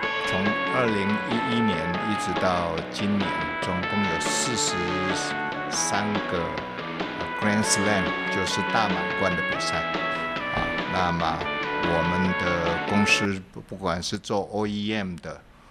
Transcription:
<<
  \new Staff \with { instrumentName = "Clean electric guitar" } { \time 9/8 \key fis \minor \tempo 4. = 95 a'4 cis''8 a'4 cis''8 a'4 cis''8 | gis'4 cis''8 b'4 d''8 b'4 d''8 | a'4 cis''8 a'4 cis''8 a'4 cis''8 | gis'4 cis''8 b'4 d''8 b'4 d''8 |
a'4 cis''8 a'4 cis''8 a'4 cis''8 | gis'4 cis''8 b'4 d''8 b'4 d''8 | a'4 cis''8 a'4 cis''8 a'4 cis''8 | }
  \new Staff \with { instrumentName = "Trumpet" } { \time 9/8 \key fis \minor cis''8 cis''8 cis''4 b'4 a'4. | gis'4 r2 e'4. | a'4 a'8 a'8 gis'8 gis'8 fis'4 fis'8 | e'4 r2 b'4. |
cis''4 cis''4 b'4 cis''4. | e''4 e''4 d''4 b'4 r8 | d''8 b'4. cis''8 cis''8 fis'8 a'4 | }
  \new Staff \with { instrumentName = "Overdriven electric guitar" } { \time 9/8 \key fis \minor r8 <fis a cis' fis'>8 <fis a cis' fis'>8 r4 <fis a cis' fis'>8 <fis a cis' fis'>8 r4 | r8 <e b d' gis'>8 <e b d' gis'>8 r4 <e b d' gis'>8 <e b d' gis'>8 r4 | r8 <fis a d' fis'>8 <fis a d' fis'>8 r4 <fis a d' fis'>8 <fis a d' fis'>8 r4 | r8 <e b d' gis'>8 <e b d' gis'>8 r4 <e b d' gis'>8 <e b d' gis'>8 r4 |
r8 <fis a cis' fis'>8 <fis a cis' fis'>8 r4 <fis a cis' fis'>8 <fis a cis' fis'>8 r4 | r8 <e b d' gis'>8 <e b d' gis'>8 r4 <e b d' gis'>8 <e b d' gis'>8 r4 | r8 <fis a d' fis'>8 <fis a d' fis'>8 r4 <fis a d' fis'>8 <fis a d' fis'>8 r4 | }
  \new Staff \with { instrumentName = "Clean electric guitar" } { \clef bass \time 9/8 \key fis \minor e1~ e8 | r1 r8 | r1 r8 | r1 r8 |
r1 r8 | r1 r8 | r1 r8 | }
  \new Staff \with { instrumentName = "Fingered electric bass" } { \clef bass \time 9/8 \key fis \minor fis,,8 fis,,4 fis,8 fis,,8 fis,4 fis,,8 fis,,8 | e,,2 b,,8 e,,8 b,,8 e,,16 r16 cis,8 | d,8 d,4 d8 d,8 d4 d,8 d,8 | e,2 b,,8 e,8 b,,8 e,16 r16 e,8 |
fis,8 fis,4 fis8 fis,8 fis4 fis,8 fis,8 | e,2 b,,8 e,8 b,,8 e,16 r16 e,8 | d,8 d,4 d8 d,8 d4 d,8 d,8 | }
  \new DrumStaff \with { instrumentName = "Drums" } \drummode { \time 9/8 <cymc bd>8 cymr8 <cymr sn>8 cymr8 <bd cymr>8 cymr8 <cymr sn>8 <bd cymr>8 <bd cymr>8 | <bd cymr>8 cymr8 <cymr sn>8 cymr8 <bd cymr>8 <bd cymr>8 <cymr sn>8 <bd cymr>8 <bd cymr sn>8 | <bd cymr>8 <cymr sn>8 <cymr sn>8 cymr8 <bd cymr>8 <cymr sn>8 <cymr sn>8 <bd cymr>8 <bd cymr sn>8 | <bd cymr>8 cymr8 <cymr sn>8 cymr8 <bd cymr>8 <bd cymr>8 <cymr sn>8 <bd cymr sn>8 <bd cymr>8 |
<cymc bd>8 <cymr sn>8 <cymr sn>8 <cymr sn>8 <bd cymr>8 <cymr sn>8 <cymr sn>8 <bd cymr>8 <bd cymr>8 | <bd cymr>8 cymr8 <cymr sn>8 cymr8 <bd cymr>8 <bd cymr sn>8 <cymr sn>8 <bd cymr sn>8 <bd cymr sn>8 | <bd cymr>8 <cymr sn>8 <cymr sn>8 <cymr sn>8 <bd cymr>8 cymr8 <cymr sn>8 <bd cymr>8 <bd cymr>8 | }
>>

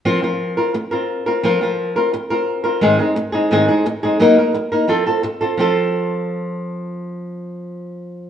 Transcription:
\new Staff \with { instrumentName = "Nylon-string guitar" } { \time 4/4 \tempo 4 = 174 <f c' f' bes'>8 <f c' f' bes'>4 <c' f' bes'>8 r8 <c' f' bes'>4 <c' f' bes'>8 | <f c' f' bes'>8 <f c' f' bes'>4 <c' f' bes'>8 r8 <c' f' bes'>4 <c' f' bes'>8 | <aes, ees aes c' ees' aes'>8 <aes c' ees' aes'>8 r8 <aes c' ees' aes'>8 <aes, ees aes c' ees' aes'>8 <aes c' ees' aes'>8 r8 <aes c' ees' aes'>8 | <ges bes ees' bes'>8 <bes ees' bes'>8 r8 <bes ees' bes'>8 <f c' f' a'>8 <c' f' a'>8 r8 <c' f' a'>8 |
<f c' f' a'>1~ | <f c' f' a'>1 | }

